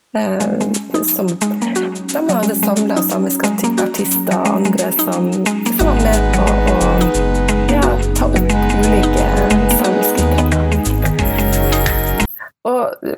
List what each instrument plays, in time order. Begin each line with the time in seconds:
0.40 analog synth pad F#3, synth pluck G#3, shaker
0.48 analog synth pad C#4
0.61 synth pluck G#3, shaker
0.74 shaker
0.94 synth pluck D#4, shaker
1.08 shaker
1.18 analog synth pad D#4
1.28 shaker
1.41 synth pluck G#3, shaker
1.62 synth pluck A#3, shaker
1.68 analog synth pad G#4
1.75 synth pluck F#4, shaker
1.95 shaker
2.09 shaker
2.29 synth pluck F#3, shaker
2.39 synth pluck G#3, analog synth pad A#5, shaker
2.63 synth pluck G#3, shaker
2.76 shaker
2.96 synth pluck D#4, shaker
3.10 shaker
3.30 shaker
3.44 synth pluck G#3, shaker
3.64 synth pluck A#3, shaker
3.78 synth pluck F#4, shaker
3.98 shaker
4.11 shaker
4.31 synth pluck F#3, shaker
4.45 synth pluck G#3, shaker
4.65 synth pluck G#3, shaker
4.78 shaker
4.99 synth pluck D#4, shaker
5.12 shaker
5.32 shaker
5.46 synth pluck G#3, shaker
5.66 synth pluck A#3, shaker
5.77 analog synth bass G#1, harmonium G#3 B3 D#4 B4, analog synth pad B3, synth pluck F#4, shaker
5.99 shaker
6.13 shaker
6.33 synth pluck F#3, shaker
6.47 synth pluck G#3, shaker
6.67 synth pluck G#3, shaker
6.81 analog synth bass F#1, shaker
7.01 synth pluck D#4, shaker
7.14 analog synth bass F#1, shaker
7.34 shaker
7.48 synth pluck G#3, shaker
7.68 synth pluck A#3, shaker
7.81 harmonium G#3 B3 D#4 B4, synth pluck F#4, shaker
8.02 shaker
8.16 shaker
8.36 synth pluck F#3, shaker
8.47 harmonium G#3 B3 D#4 B4, synth pluck G#3, shaker
8.69 synth pluck G#3, shaker
8.83 shaker
9.03 synth pluck D#4, shaker
9.17 shaker
9.36 shaker
9.50 analog synth bass F#1, synth pluck G#3, shaker
9.70 synth pluck A#3, shaker
9.84 synth pluck F#4, shaker
10.04 shaker
10.18 analog synth bass D#2, shaker
10.38 synth pluck B3, shaker
10.50 synth pluck D#3, harmonium G#3 B3 D#4 B4, shaker
10.72 synth pluck G#3, shaker
10.85 analog synth bass G#1, shaker
11.05 synth pluck D#3, shaker
11.17 analog synth bass F#1, harmonium F#3 C#4 D#4 A#4, analog synth pad F#3, synth pluck G#3, kick, closed hi-hat, shaker
11.38 synth pluck G#3, shaker
11.52 analog synth pad C#4, shaker
11.72 synth pluck D#4, closed hi-hat, shaker
11.86 finger snap, kick, closed hi-hat, shaker
12.06 shaker
12.20 analog synth bass D#1, synth pluck G#3, shaker